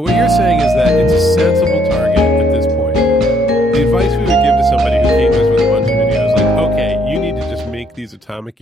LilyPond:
<<
  \new Staff \with { instrumentName = "Vibraphone" } { \time 4/4 \key bes \dorian \tempo 4 = 114 f''4 ees''8 bes'4 c''8 des''8 ees''8 | des''4. c''8 des''8 bes'4 r8 | f''4 ees''8 bes'4 c''8 des''8 ees''8~ | ees''2. r4 | }
  \new Staff \with { instrumentName = "Grand piano" } { \time 4/4 \key bes \dorian r1 | r1 | <aes' c'' f''>1 | <ees' c'' g''>2~ <ees' c'' g''>8 <ees' c'' g''>4. | }
  \new Staff \with { instrumentName = "Nylon-string guitar" } { \time 4/4 \key bes \dorian << { <f aes ees'>4 r8 <f aes ees'>4 <f aes ees'>4. | <bes des' aes'>4 r8 <bes des' aes'>4 <bes des' aes'>4 <c' f' aes'>8~ | <c' f' aes'>4. <c' f' aes'>4 <c' f' aes'>4. | <c' ees' g'>4. <c' ees' g'>4 <c' ees' g'>4 <c' ees' g'>8 | } \\ { bes,2 f,2 | ees2 bes,2 | des2 aes,2 | aes2 ees2 | } >> }
  \new Staff \with { instrumentName = "Upright bass" } { \clef bass \time 4/4 \key bes \dorian bes,,2 f,4 f,4 | ees,2 bes,,4 bes,,4 | des,2 aes,,4 bes,,4 | aes,,2 ees,4 ees,4 | }
  \new DrumStaff \with { instrumentName = "Drums" } \drummode { \time 4/4 <hh bd>8 hh8 <hh ss>8 <hh bd>8 <hh bd>8 ss8 hh8 <hh bd>8 | <hh bd ss>8 hh8 hh8 <hh bd>8 <hh bd ss>8 hh8 <hh ss>8 <hh bd>8 | <hh bd>8 hh8 <hh ss>8 <hh bd>8 <hh bd>8 <hh ss>8 hh8 <hh bd>8 | <hh bd ss>8 hh8 hh8 hh8 \tuplet 3/2 { <bd sn>8 sn8 r8 sn8 sn8 sn8 } | }
>>